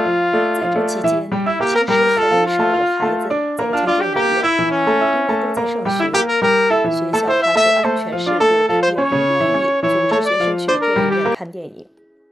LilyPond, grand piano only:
\new Staff \with { instrumentName = "Grand piano" } { \time 4/4 \key d \minor \tempo 4 = 212 <f f' f''>4 <a a' d''>4 <f f' f''>8 <a a' d''>4 <e e' e''>8 | r8 <g g' g''>8 <e' e'' e'''>8 <bes bes' bes''>4 <g g' g''>4 <f' f'' f'''>8 | <f f' f''>4 <a a' a''>8 <f' f'' f'''>4 <a a' a''>4 <d' d'' d'''>8~ | <d' d'' d'''>8 <bes bes' bes''>8 <f' f'' f'''>8 <d' d'' d'''>4 <bes bes' bes''>4 <e' e'' e'''>8 |
<e e' e''>4 <a a' a''>8 <e' e'' e'''>4 <a a' a''>4 <bes bes' bes''>8~ | <bes bes' bes''>8 <g g' g''>8 <e' e'' e'''>8 <bes bes' bes''>4 <g g' g''>4 <e' e'' e'''>8 | <e e' e''>4 <a a' a''>8 <e' e'' e'''>4 <a a' a''>4 <a a' a''>8~ | <a a' a''>8 <f f' f''>8 <d' d'' d'''>8 <a a' a''>4 <f f' f''>4 <cis' cis'' cis'''>8 |
<cis cis' cis''>4 <e e' e''>8 <cis' cis'' cis'''>4 <e e' e''>4 <a a' a''>8 | r8 <f f' f''>4 <d' d'' d'''>4 <g g' g''>4 <bes bes' bes''>8 | }